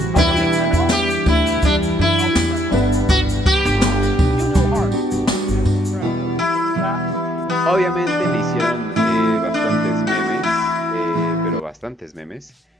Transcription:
0.00 0.15 E3 medium
0.00 0.12 G3 medium
0.00 0.16 G3 medium
0.00 0.12 C4 medium
0.00 0.16 C4 medium
0.00 0.13 E4 medium
0.00 0.16 E4 medium
0.00 0.18 F#4 loud
0.00 0.14 A4 medium
0.00 shaker medium
0.14 0.89 E2 medium
0.14 0.46 E2 loud
0.14 0.89 B2 medium
0.14 0.88 E3 medium
0.14 0.89 G3 medium
0.14 2.68 D4 medium
0.14 0.90 D4 medium
0.14 2.68 E4 medium
0.14 0.89 E4 medium
0.14 2.67 G4 medium
0.14 kick loud
0.14 tambourine soft
0.14 shaker medium
0.18 0.91 E4 loud
0.18 2.69 B4 medium
0.36 shaker medium
0.53 tambourine soft
0.53 shaker medium
0.73 1.16 E2 loud
0.73 shaker medium
0.89 1.26 E3 medium
0.89 1.26 G3 medium
0.89 1.25 D4 medium
0.89 1.24 E4 medium
0.89 1.28 G4 loud
0.89 snare loud
0.89 tambourine medium
0.89 shaker medium
1.10 shaker medium
1.26 1.56 D2 loud
1.26 1.61 E3 soft
1.26 1.61 G3 soft
1.26 1.62 D4 medium
1.26 1.62 E4 medium
1.26 1.65 E4 medium
1.26 kick medium
1.26 tambourine soft
1.47 shaker medium
1.62 1.93 E2 medium
1.62 1.99 E3 medium
1.62 1.99 G3 medium
1.62 1.98 D4 medium
1.62 1.75 D4 medium
1.62 1.97 E4 medium
1.62 kick medium
1.62 tambourine soft
1.62 shaker medium
1.83 shaker medium
1.98 2.29 F#2 medium
1.98 2.34 E3 soft
1.98 2.35 D4 medium
1.98 2.35 E4 medium
1.98 2.69 E4 medium
2.19 shaker medium
2.35 2.66 E2 loud
2.35 2.72 E3 medium
2.35 2.72 G3 medium
2.35 2.71 D4 medium
2.35 2.73 E4 medium
2.35 snare loud
2.35 tambourine medium
2.35 shaker medium
2.56 shaker medium
2.70 3.02 G1 loud
2.70 5.60 G3 medium
2.70 3.81 G3 medium
2.70 3.82 B3 medium
2.70 5.61 D4 medium
2.70 3.81 D4 medium
2.70 5.62 B4 medium
2.70 5.61 F#5 medium
2.70 tambourine soft
2.93 shaker medium
3.09 3.39 G1 loud
3.09 3.19 F#4 loud
3.09 kick loud
3.09 tambourine soft
3.09 shaker medium
3.29 shaker medium
3.46 4.88 G4 loud
3.46 kick loud
3.46 tambourine soft
3.65 4.09 G1 loud
3.65 shaker medium
3.81 4.18 G3 medium
3.81 4.19 B3 medium
3.81 4.18 D4 medium
3.81 snare loud
3.81 tambourine medium
3.81 shaker medium
4.03 shaker medium
4.19 4.49 B1 medium
4.19 4.54 B3 soft
4.19 4.55 D4 soft
4.19 kick loud
4.19 tambourine soft
4.39 shaker medium
4.54 4.72 B1 medium
4.54 4.91 G3 medium
4.54 4.92 B3 medium
4.54 4.91 D4 medium
4.54 kick medium
4.54 snare soft
4.54 tambourine soft
4.54 shaker medium
4.75 4.89 A1 medium
4.75 shaker medium
4.91 5.27 B3 soft
4.91 5.28 D4 medium
4.91 5.28 F#4 medium
4.91 tambourine soft
5.11 5.26 G1 medium
5.11 shaker medium
5.27 6.02 G3 medium
5.27 6.02 B3 medium
5.27 6.02 D4 medium
5.27 6.02 F#4 medium
5.27 muted upright bass stroke soft
5.27 snare loud
5.27 tambourine medium
5.27 shaker medium
5.48 5.62 G1 medium
5.48 shaker medium
5.65 5.95 G2 loud
5.65 tambourine soft
5.85 shaker medium
6.01 6.38 E2 medium
6.01 6.38 B2 medium
6.01 6.38 E3 medium
6.01 6.38 G3 medium
6.01 6.38 B3 medium
6.01 6.37 E4 medium
6.38 6.74 G3 soft
6.38 6.75 B3 soft
6.38 6.75 E4 soft
6.38 7.49 E4 medium
6.74 7.11 E2 medium
6.74 7.12 B2 medium
6.74 7.12 E3 medium
6.74 7.12 G3 medium
6.74 7.11 B3 medium
6.74 7.10 E4 medium
7.11 7.47 E3 soft
7.11 7.47 G3 soft
7.11 7.48 B3 soft
7.11 7.48 E4 medium
7.48 8.22 E3 medium
7.48 8.22 G3 medium
7.48 8.22 B3 medium
7.48 8.06 B3 medium
7.48 8.23 E4 medium
8.07 8.59 D4 medium
8.22 8.58 E2 medium
8.22 8.59 B2 medium
8.22 8.59 E3 medium
8.22 8.59 G3 medium
8.22 8.58 B3 medium
8.22 8.57 E4 medium
8.58 8.94 E3 soft
8.58 8.96 G3 soft
8.58 8.95 B3 soft
8.58 8.95 E4 soft
8.58 8.69 E4 medium
8.95 9.32 A2 medium
8.95 9.32 E3 medium
8.95 9.32 A3 medium
8.95 9.31 C4 medium
8.95 9.54 E4 medium
8.95 9.30 E4 medium
9.31 9.68 A3 soft
9.31 9.68 C4 soft
9.31 9.68 E4 soft
9.54 10.03 D4 medium
9.68 10.05 A2 medium
9.68 10.05 E3 medium
9.68 10.05 A3 medium
9.68 10.05 C4 medium
9.68 10.03 E4 medium
10.05 10.41 A3 soft
10.05 10.42 C4 soft
10.05 10.41 E4 soft
10.05 10.43 F#4 medium
10.41 11.14 E3 medium
10.41 11.15 A3 medium
10.41 11.15 C4 medium
10.41 11.15 E4 medium
10.41 11.48 E4 medium
11.14 11.51 A2 medium
11.14 11.51 E3 medium
11.14 11.52 A3 medium
11.14 11.51 C4 medium
11.14 11.50 E4 medium
11.51 11.60 A3 soft
11.51 11.60 C4 medium
11.51 11.60 E4 medium

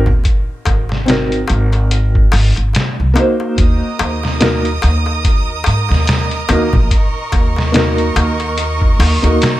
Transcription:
0.06 0.23 D#2 medium
0.06 kick medium
0.06 darbuka tek soft
0.06 darbuka dum medium
0.24 kick loud
0.24 closed hi-hat medium
0.24 darbuka tek soft
0.65 1.46 G#1 medium
0.65 kick medium
0.65 closed hi-hat medium
0.65 darbuka tek medium
0.89 snare soft
0.89 darbuka tek soft
1.06 2.50 C4 medium
1.06 2.51 D#4 medium
1.06 2.51 F#4 medium
1.06 closed hi-hat medium
1.06 darbuka tek soft
1.10 2.52 A#4 medium
1.10 snare loud
1.32 closed hi-hat soft
1.48 2.30 G#1 medium
1.48 closed hi-hat medium
1.48 darbuka tek medium
1.73 closed hi-hat soft
1.73 darbuka tek medium
1.91 closed hi-hat medium
1.91 darbuka tek soft
2.15 kick medium
2.32 2.54 G#1 medium
2.32 open hi-hat medium
2.32 darbuka tek medium
2.56 2.73 G#1 medium
2.56 closed hi-hat soft
2.56 darbuka tek soft
2.73 snare loud
2.73 closed hi-hat medium
2.73 darbuka tek soft
3.00 3.15 C2 medium
3.14 4.36 A#3 medium
3.14 4.37 D#4 medium
3.14 4.37 F#4 medium
3.14 closed hi-hat medium
3.14 darbuka tek medium
3.19 4.38 C5 loud
3.40 darbuka tek medium
3.58 3.79 D#2 medium
3.58 9.59 A#4 medium
3.58 9.59 D#5 medium
3.58 6.88 D#6 medium
3.58 kick loud
3.58 closed hi-hat medium
3.58 darbuka tek soft
3.99 4.80 D#2 medium
3.99 closed hi-hat medium
3.99 darbuka tek medium
4.23 snare soft
4.23 darbuka tek soft
4.40 4.64 A#3 medium
4.40 4.65 D#4 medium
4.40 4.65 F#4 medium
4.40 4.65 A#4 medium
4.40 snare loud
4.40 closed hi-hat medium
4.40 darbuka tek soft
4.65 closed hi-hat soft
4.82 5.63 D#2 medium
4.82 closed hi-hat medium
4.82 darbuka tek medium
5.06 darbuka tek medium
5.25 kick loud
5.25 closed hi-hat medium
5.25 darbuka tek soft
5.64 5.87 G#2 medium
5.64 closed hi-hat medium
5.64 darbuka tek medium
5.89 6.46 D#2 medium
5.89 snare soft
5.89 darbuka tek soft
6.06 snare loud
6.06 closed hi-hat medium
6.06 darbuka tek soft
6.31 closed hi-hat soft
6.49 6.71 D#2 loud
6.49 6.73 A#3 medium
6.49 6.73 D#4 medium
6.49 6.74 F#4 medium
6.49 6.74 A#4 loud
6.49 closed hi-hat medium
6.49 darbuka tek medium
6.73 6.89 A#1 medium
6.73 kick medium
6.73 darbuka tek medium
6.73 darbuka dum medium
6.91 9.59 C#6 medium
6.91 kick loud
6.91 closed hi-hat medium
6.91 darbuka tek soft
7.32 8.13 D#2 medium
7.32 kick medium
7.32 closed hi-hat medium
7.32 darbuka tek medium
7.56 snare soft
7.56 darbuka tek soft
7.72 9.16 A#3 medium
7.72 9.17 D#4 medium
7.72 9.18 F#4 medium
7.72 snare loud
7.72 closed hi-hat medium
7.72 darbuka tek soft
7.77 9.19 A#4 medium
7.98 closed hi-hat soft
8.16 8.96 D#2 medium
8.16 closed hi-hat medium
8.16 darbuka tek medium
8.40 closed hi-hat soft
8.40 darbuka tek soft
8.57 closed hi-hat medium
8.57 darbuka tek soft
8.82 kick loud
8.99 9.20 D#2 medium
8.99 open hi-hat medium
8.99 darbuka tek medium
9.22 9.39 D#2 medium
9.22 9.55 A#3 medium
9.22 9.55 D#4 medium
9.22 9.56 F#4 medium
9.22 9.56 A#4 medium
9.22 closed hi-hat soft
9.22 darbuka tek soft
9.41 snare loud
9.41 closed hi-hat medium
9.41 darbuka tek soft

